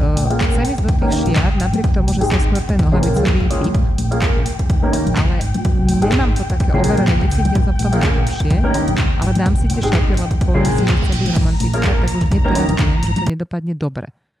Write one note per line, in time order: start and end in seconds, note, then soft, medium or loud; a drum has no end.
0.00 3.73 G5 medium
0.06 shaker soft
0.17 0.50 A#1 medium
0.17 open hi-hat loud
0.17 high conga medium
0.17 shaker medium
0.30 0.38 A#3 medium
0.30 0.38 C#4 medium
0.30 0.38 F4 medium
0.30 0.38 G#4 medium
0.30 0.39 A#4 medium
0.30 closed hi-hat soft
0.30 shaker soft
0.40 0.54 A#3 medium
0.40 0.54 C#4 medium
0.40 0.54 F4 medium
0.40 0.54 G#4 medium
0.40 0.54 A#4 loud
0.40 kick loud
0.40 clap loud
0.40 closed hi-hat medium
0.54 0.63 A#1 medium
0.54 high conga medium
0.54 shaker soft
0.65 open hi-hat loud
0.65 shaker medium
0.78 kick medium
0.78 closed hi-hat medium
0.88 1.00 D#2 medium
0.88 kick loud
0.88 closed hi-hat medium
1.01 1.10 A#3 medium
1.01 1.10 C#4 medium
1.01 1.11 D#4 medium
1.01 1.11 G4 medium
1.01 1.11 A#4 loud
1.01 high conga medium
1.01 shaker soft
1.12 1.23 D#2 medium
1.12 1.25 A#3 medium
1.12 1.25 C#4 medium
1.12 1.25 D#4 medium
1.12 1.26 G4 medium
1.12 1.26 A#4 medium
1.12 open hi-hat loud
1.12 shaker medium
1.25 1.34 A#1 medium
1.25 closed hi-hat soft
1.25 low conga medium
1.25 shaker soft
1.36 1.47 C#2 medium
1.36 kick loud
1.36 clap loud
1.36 closed hi-hat medium
1.36 high conga medium
1.36 shaker soft
1.50 shaker soft
1.60 1.71 G#1 medium
1.60 open hi-hat loud
1.73 closed hi-hat medium
1.73 high conga loud
1.73 low conga medium
1.73 shaker soft
1.84 kick loud
1.84 closed hi-hat medium
1.97 2.09 C2 loud
1.97 shaker soft
2.08 2.41 G#1 medium
2.08 open hi-hat loud
2.08 high conga loud
2.08 shaker medium
2.20 2.29 G#3 medium
2.20 2.29 C4 medium
2.20 2.29 D#4 medium
2.20 2.29 G4 medium
2.20 2.29 G#4 medium
2.20 closed hi-hat soft
2.31 2.44 G#3 medium
2.31 2.44 C4 medium
2.31 2.44 D#4 medium
2.31 2.45 G4 medium
2.31 2.45 G#4 medium
2.31 kick loud
2.31 clap loud
2.31 closed hi-hat medium
2.45 2.53 G#1 medium
2.45 high conga medium
2.45 shaker soft
2.55 open hi-hat loud
2.55 shaker medium
2.69 kick medium
2.69 closed hi-hat soft
2.79 kick loud
2.79 closed hi-hat medium
2.92 3.01 C#3 medium
2.92 3.00 G#3 medium
2.92 3.01 A#3 medium
2.92 3.01 C#4 medium
2.92 3.01 F4 medium
2.92 3.01 G#4 loud
2.92 high conga medium
2.92 shaker soft
3.02 3.17 A#1 medium
3.02 3.14 G#3 medium
3.02 3.14 A#3 medium
3.02 3.14 C#4 medium
3.02 3.14 F4 medium
3.02 3.14 A#4 medium
3.02 open hi-hat loud
3.02 shaker medium
3.16 3.25 C#2 medium
3.16 3.34 G#3 medium
3.16 3.34 A#3 medium
3.16 3.34 C#4 medium
3.16 3.34 F4 medium
3.16 3.34 G#4 medium
3.16 closed hi-hat soft
3.16 low conga medium
3.16 shaker soft
3.26 kick loud
3.26 clap loud
3.26 closed hi-hat medium
3.26 high conga medium
3.26 shaker soft
3.40 kick medium
3.40 shaker soft
3.50 3.63 G#3 medium
3.50 3.64 A#3 medium
3.50 3.64 C#4 medium
3.50 3.64 F4 medium
3.50 3.64 G#4 medium
3.50 open hi-hat loud
3.64 closed hi-hat soft
3.64 high conga medium
3.64 low conga medium
3.64 shaker soft
3.74 3.85 A#1 loud
3.74 11.37 G5 medium
3.74 kick loud
3.74 closed hi-hat medium
3.87 shaker soft
3.98 4.32 A#1 medium
3.98 open hi-hat loud
3.98 high conga medium
3.98 shaker medium
4.11 4.19 A#3 medium
4.11 4.19 C#4 medium
4.11 4.19 F4 medium
4.11 4.19 G#4 medium
4.11 4.20 A#4 medium
4.11 closed hi-hat medium
4.21 4.35 A#3 medium
4.21 4.35 C#4 medium
4.21 4.35 F4 medium
4.21 4.35 G#4 medium
4.21 4.35 A#4 medium
4.21 kick loud
4.21 clap loud
4.21 closed hi-hat medium
4.35 4.44 A#1 medium
4.35 high conga medium
4.35 shaker soft
4.46 open hi-hat loud
4.46 shaker medium
4.59 kick medium
4.59 closed hi-hat soft
4.70 4.81 D#2 medium
4.70 kick loud
4.70 closed hi-hat medium
4.82 4.91 A#3 medium
4.82 4.91 C#4 medium
4.82 4.91 D#4 medium
4.82 4.91 G4 medium
4.82 4.91 A#4 medium
4.82 high conga medium
4.82 shaker soft
4.92 5.04 D#2 medium
4.92 5.06 A#3 medium
4.92 5.06 C#4 medium
4.92 5.06 D#4 medium
4.92 5.06 G4 medium
4.92 5.06 A#4 medium
4.92 open hi-hat loud
4.92 shaker medium
5.06 5.15 A#1 medium
5.06 closed hi-hat soft
5.06 low conga medium
5.06 shaker soft
5.17 5.28 C#2 medium
5.17 kick loud
5.17 clap loud
5.17 closed hi-hat medium
5.17 high conga medium
5.17 shaker soft
5.31 shaker soft
5.41 5.52 G#1 medium
5.41 open hi-hat loud
5.54 closed hi-hat soft
5.54 high conga medium
5.54 low conga medium
5.54 shaker soft
5.65 muted fingered electric bass stroke soft
5.65 kick loud
5.65 closed hi-hat medium
5.65 shaker soft
5.78 5.90 C2 loud
5.78 shaker soft
5.88 6.22 G#1 medium
5.88 open hi-hat loud
5.88 high conga medium
5.88 shaker medium
6.01 6.10 G#3 medium
6.01 6.10 C4 medium
6.01 6.10 D#4 medium
6.01 6.10 G4 medium
6.01 6.10 G#4 medium
6.01 closed hi-hat medium
6.12 6.25 G#3 medium
6.12 6.25 C4 medium
6.12 6.25 D#4 medium
6.12 6.26 G#4 loud
6.12 kick loud
6.12 clap loud
6.12 closed hi-hat medium
6.26 6.34 G#1 medium
6.26 high conga medium
6.26 shaker soft
6.36 open hi-hat loud
6.36 shaker medium
6.50 kick medium
6.50 closed hi-hat soft
6.60 kick loud
6.60 closed hi-hat medium
6.73 6.85 C#3 medium
6.73 6.82 G#3 medium
6.73 6.82 A#3 medium
6.73 6.82 C#4 medium
6.73 6.83 F4 medium
6.73 6.83 G#4 loud
6.73 high conga medium
6.73 shaker soft
6.83 6.95 A#1 medium
6.83 6.97 G#3 medium
6.83 6.97 A#3 medium
6.83 6.97 C#4 medium
6.83 6.97 F4 medium
6.83 6.97 G#4 medium
6.83 open hi-hat loud
6.97 7.09 A#2 medium
6.97 closed hi-hat soft
6.97 low conga medium
6.97 shaker soft
7.08 7.28 C#2 medium
7.08 kick loud
7.08 clap loud
7.08 closed hi-hat medium
7.08 high conga medium
7.08 shaker soft
7.21 kick medium
7.31 7.51 C#2 medium
7.31 open hi-hat loud
7.45 closed hi-hat medium
7.45 high conga medium
7.45 low conga medium
7.45 shaker soft
7.55 7.66 A#1 loud
7.55 kick loud
7.55 closed hi-hat medium
7.68 shaker soft
7.79 8.12 A#1 medium
7.79 open hi-hat loud
7.79 high conga medium
7.79 shaker medium
7.92 8.00 A#3 medium
7.92 8.00 C#4 medium
7.92 8.00 F4 medium
7.92 8.01 G#4 medium
7.92 8.01 A#4 medium
7.92 closed hi-hat medium
8.03 8.16 A#3 medium
8.03 8.16 C#4 medium
8.03 8.16 F4 medium
8.03 8.16 G#4 medium
8.03 8.16 A#4 loud
8.03 kick loud
8.03 clap loud
8.03 closed hi-hat medium
8.16 8.25 A#1 medium
8.16 high conga medium
8.16 shaker soft
8.27 open hi-hat loud
8.27 shaker loud
8.40 kick medium
8.40 closed hi-hat medium
8.50 8.62 D#2 medium
8.50 kick loud
8.50 closed hi-hat medium
8.50 shaker medium
8.64 8.73 A#3 medium
8.64 8.73 C#4 medium
8.64 8.73 D#4 medium
8.64 8.73 G4 medium
8.64 8.73 A#4 loud
8.64 high conga medium
8.64 shaker soft
8.74 8.85 D#2 medium
8.74 8.87 A#3 medium
8.74 8.87 C#4 medium
8.74 8.88 D#4 medium
8.74 8.88 G4 medium
8.74 8.88 A#4 medium
8.74 open hi-hat medium
8.74 shaker medium
8.88 8.96 A#1 medium
8.88 closed hi-hat medium
8.88 low conga medium
8.88 shaker soft
8.98 9.09 C#2 medium
8.98 kick loud
8.98 clap loud
8.98 closed hi-hat medium
8.98 high conga medium
8.98 shaker medium
9.13 shaker soft
9.22 9.33 G#1 medium
9.22 open hi-hat medium
9.22 shaker medium
9.35 closed hi-hat medium
9.35 high conga medium
9.35 low conga medium
9.35 shaker soft
9.46 muted fingered electric bass stroke soft
9.46 kick loud
9.46 closed hi-hat medium
9.59 9.71 C2 loud
9.59 shaker soft
9.69 10.03 G#1 medium
9.69 open hi-hat loud
9.69 high conga medium
9.69 shaker loud
9.82 9.91 G#3 medium
9.82 9.91 C4 medium
9.82 9.91 D#4 medium
9.82 9.91 G4 medium
9.82 9.91 G#4 medium
9.82 closed hi-hat medium
9.82 shaker soft
9.93 10.06 G#3 medium
9.93 10.06 C4 medium
9.93 10.07 D#4 medium
9.93 10.07 G4 medium
9.93 10.07 G#4 medium
9.93 kick loud
9.93 clap loud
9.93 closed hi-hat medium
10.06 10.15 G#1 medium
10.06 high conga medium
10.06 shaker soft
10.17 open hi-hat loud
10.17 shaker medium
10.31 kick medium
10.31 closed hi-hat soft
10.41 kick loud
10.41 closed hi-hat medium
10.41 reverse cymbal medium
10.41 shaker medium
10.54 10.66 C#3 medium
10.54 10.63 G#3 medium
10.54 10.63 A#3 medium
10.54 10.63 C#4 medium
10.54 10.63 F4 medium
10.54 10.63 G#4 loud
10.54 high conga medium
10.54 shaker soft
10.65 10.76 A#1 medium
10.65 10.78 G#3 medium
10.65 10.78 A#3 medium
10.65 10.78 C#4 medium
10.65 10.78 F4 medium
10.65 10.78 G#4 medium
10.65 open hi-hat loud
10.65 shaker medium
10.78 10.87 A#2 medium
10.78 closed hi-hat medium
10.78 low conga medium
10.78 shaker soft
10.88 kick loud
10.88 clap loud
10.88 closed hi-hat medium
10.88 high conga medium
10.88 shaker medium
11.02 kick medium
11.12 11.23 A#1 medium
11.12 open hi-hat medium
11.26 closed hi-hat medium
11.26 high conga medium
11.26 low conga medium
11.26 shaker soft
11.36 11.47 A#1 loud
11.36 13.30 A#5 medium
11.36 kick loud
11.36 closed hi-hat medium
11.36 crash medium
11.50 shaker soft
11.60 11.93 A#1 medium
11.60 open hi-hat loud
11.60 high conga loud
11.60 shaker loud
11.73 11.81 A#3 medium
11.73 11.81 C#4 medium
11.73 11.82 F4 medium
11.73 11.82 G#4 medium
11.73 11.82 A#4 medium
11.73 closed hi-hat medium
11.73 shaker soft
11.84 11.97 A#3 medium
11.84 11.97 C#4 medium
11.84 11.97 F4 medium
11.84 11.97 G#4 medium
11.84 11.97 A#4 loud
11.84 kick loud
11.84 clap loud
11.84 closed hi-hat medium
11.97 12.06 A#1 medium
11.97 high conga medium
11.97 shaker soft
12.07 open hi-hat loud
12.07 shaker medium
12.21 kick medium
12.21 closed hi-hat medium
12.21 shaker soft
12.32 12.42 D#2 medium
12.32 kick loud
12.32 closed hi-hat medium
12.32 shaker medium
12.44 12.53 A#3 medium
12.44 12.54 C#4 medium
12.44 12.54 D#4 medium
12.44 12.54 G4 medium
12.44 12.54 A#4 medium
12.44 high conga medium
12.44 shaker soft
12.55 12.66 D#2 medium
12.55 12.68 A#3 medium
12.55 12.68 C#4 medium
12.55 12.69 D#4 medium
12.55 12.69 G4 medium
12.55 12.69 A#4 medium
12.55 open hi-hat loud
12.55 shaker medium
12.69 12.77 A#1 medium
12.69 closed hi-hat medium
12.69 low conga medium
12.69 shaker soft
12.79 12.90 C#2 loud
12.79 kick loud
12.79 clap loud
12.79 closed hi-hat medium
12.79 high conga medium
12.79 shaker medium
12.93 shaker soft
13.03 13.14 G#1 medium
13.03 open hi-hat loud
13.03 shaker loud
13.16 closed hi-hat medium
13.16 high conga medium
13.16 low conga loud
13.16 shaker soft
13.27 closed hi-hat medium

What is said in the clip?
chcem ísť do tých šiat, napriek tomu, že som skôr ten nohavicový typ, ale nemám to také overené, necítim sa v tom najlepšie, ale dám si tie šaty, lebo poviem si, že chcem byť romantická, tak už hneď teraz viem, že to nedopadne dobre.